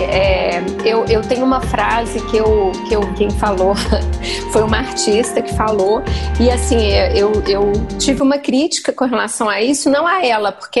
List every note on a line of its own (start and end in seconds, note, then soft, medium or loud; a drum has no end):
0.00 0.21 F3 medium
0.00 1.94 G3 medium
0.00 0.21 A#3 medium
0.00 0.22 C4 medium
0.00 1.34 C4 medium
0.00 0.22 G4 medium
0.00 5.55 D5 medium
0.00 0.12 F5 medium
0.00 1.25 F5 medium
0.00 0.26 C6 loud
0.12 0.22 A#1 medium
0.12 0.23 G4 loud
0.12 open hi-hat soft
0.12 low conga medium
0.12 shaker soft
0.23 0.37 A#1 medium
0.23 0.34 F3 loud
0.23 0.35 A#3 medium
0.23 5.48 A#3 medium
0.23 0.35 D4 medium
0.23 0.40 F4 loud
0.23 0.36 G#4 loud
0.23 0.82 G#5 loud
0.23 kick loud
0.23 open hi-hat medium
0.23 shaker soft
0.52 0.67 F4 medium
0.52 open hi-hat soft
0.52 high bongo medium
0.52 shaker medium
0.68 1.22 G4 loud
0.68 open hi-hat soft
0.68 high conga medium
0.68 shaker soft
0.78 6.44 F4 medium
0.78 1.38 G5 loud
0.78 cross-stick medium
0.78 open hi-hat medium
0.78 shaker soft
0.96 high bongo medium
1.07 kick loud
1.07 low conga medium
1.07 shaker medium
1.23 open hi-hat soft
1.23 high conga medium
1.23 shaker soft
1.35 5.51 C5 medium
1.35 1.65 F5 loud
1.35 open hi-hat medium
1.35 shaker soft
1.51 1.61 F1 loud
1.61 2.70 F1 loud
1.61 1.87 F3 medium
1.61 1.87 A#3 medium
1.61 1.88 D4 medium
1.61 1.88 G#4 medium
1.61 1.78 C5 medium
1.61 1.91 G5 medium
1.61 kick loud
1.61 cross-stick medium
1.61 high bongo medium
1.61 low conga medium
1.61 shaker medium
1.79 open hi-hat soft
1.79 shaker soft
1.90 2.01 F3 medium
1.90 2.02 A#3 medium
1.90 2.02 D4 medium
1.90 2.02 A#4 medium
1.90 open hi-hat medium
1.90 shaker soft
2.06 2.43 F3 medium
2.06 2.44 G#3 loud
2.06 2.43 A#3 medium
2.06 2.44 D4 medium
2.06 2.18 G4 medium
2.06 open hi-hat soft
2.06 high bongo soft
2.18 2.45 G#4 medium
2.18 2.49 D6 loud
2.18 shaker medium
2.34 open hi-hat soft
2.34 high bongo soft
2.34 shaker soft
2.44 4.24 F3 medium
2.44 4.25 A#3 medium
2.44 4.25 D4 medium
2.44 2.61 F4 medium
2.44 3.04 A#5 loud
2.44 kick loud
2.44 open hi-hat medium
2.44 shaker soft
2.48 4.26 G#3 medium
2.74 2.89 F4 medium
2.74 open hi-hat soft
2.74 high bongo medium
2.74 shaker medium
2.90 3.26 A#1 medium
2.90 3.44 G3 loud
2.90 open hi-hat soft
2.90 shaker soft
3.02 3.60 G#5 loud
3.02 cross-stick medium
3.02 open hi-hat medium
3.02 shaker soft
3.18 high bongo medium
3.29 3.87 A#1 medium
3.29 kick loud
3.29 high conga soft
3.29 shaker medium
3.45 open hi-hat soft
3.45 high conga medium
3.45 shaker soft
3.58 3.88 G5 medium
3.58 open hi-hat medium
3.58 shaker soft
3.73 low conga medium
3.85 4.14 D2 loud
3.85 4.00 C5 medium
3.85 3.91 A#5 medium
3.85 kick loud
3.85 cross-stick medium
3.85 high bongo medium
3.85 shaker medium
3.90 4.13 G#5 medium
4.01 open hi-hat soft
4.01 shaker soft
4.13 4.65 F1 medium
4.13 open hi-hat medium
4.13 shaker soft
4.28 4.65 F3 medium
4.28 4.65 A#3 medium
4.28 4.66 D4 medium
4.28 4.40 G4 medium
4.28 4.66 A#4 loud
4.28 open hi-hat soft
4.41 4.67 G#4 medium
4.41 4.66 A#5 loud
4.41 shaker medium
4.57 open hi-hat soft
4.57 low conga medium
4.57 shaker soft
4.67 4.81 G1 loud
4.67 4.79 F3 medium
4.67 8.20 G3 medium
4.67 4.79 A#3 medium
4.67 4.79 D4 medium
4.67 4.84 F4 loud
4.67 4.80 G4 loud
4.67 5.25 G5 loud
4.67 kick loud
4.67 open hi-hat medium
4.67 shaker soft
4.96 5.12 F4 medium
4.96 open hi-hat soft
4.96 high bongo medium
4.96 shaker medium
5.12 8.20 D4 medium
5.12 5.66 G4 loud
5.12 open hi-hat soft
5.12 high conga medium
5.12 shaker soft
5.23 5.81 F5 loud
5.23 cross-stick medium
5.23 open hi-hat medium
5.23 shaker soft
5.35 8.20 G4 medium
5.39 high bongo medium
5.51 kick loud
5.51 low conga medium
5.51 shaker medium
5.68 open hi-hat soft
5.68 high conga medium
5.68 shaker soft
5.79 8.20 G5 loud
5.79 open hi-hat medium
5.79 shaker soft
5.96 6.05 D1 loud
6.06 7.15 D2 medium
6.06 6.32 F3 medium
6.06 6.32 A#3 medium
6.06 6.32 D4 medium
6.06 6.32 G4 medium
6.06 8.20 A#4 medium
6.06 6.23 C5 medium
6.06 kick loud
6.06 cross-stick medium
6.06 high bongo medium
6.06 low conga medium
6.06 shaker medium
6.23 open hi-hat soft
6.23 shaker soft
6.34 6.45 F3 medium
6.34 6.46 A#3 medium
6.34 6.46 D4 medium
6.34 6.46 A#4 medium
6.34 open hi-hat medium
6.34 shaker soft
6.49 6.87 F3 medium
6.49 6.87 A#3 medium
6.49 6.88 D4 medium
6.49 6.88 G4 loud
6.49 6.62 G4 medium
6.49 open hi-hat soft
6.49 high bongo soft
6.63 6.90 G4 medium
6.63 shaker medium
6.78 open hi-hat soft
6.78 high bongo soft
6.78 shaker soft
6.88 8.20 F3 medium
6.88 8.20 A#3 medium
6.88 8.20 D4 medium
6.88 7.06 F4 loud
6.88 8.20 G4 medium
6.88 kick loud
6.88 open hi-hat medium
6.88 shaker soft
7.18 7.34 F4 medium
7.18 open hi-hat soft
7.18 high bongo medium
7.18 shaker medium
7.34 7.70 G1 medium
7.34 7.88 G4 loud
7.34 kick medium
7.34 open hi-hat soft
7.34 shaker soft
7.46 cross-stick medium
7.46 open hi-hat medium
7.46 shaker soft
7.62 high bongo medium
7.73 8.20 G1 medium
7.73 kick loud
7.73 high conga soft
7.73 low conga medium
7.73 shaker medium
7.89 open hi-hat soft
7.89 high conga medium
7.89 shaker soft
8.01 open hi-hat medium
8.01 shaker soft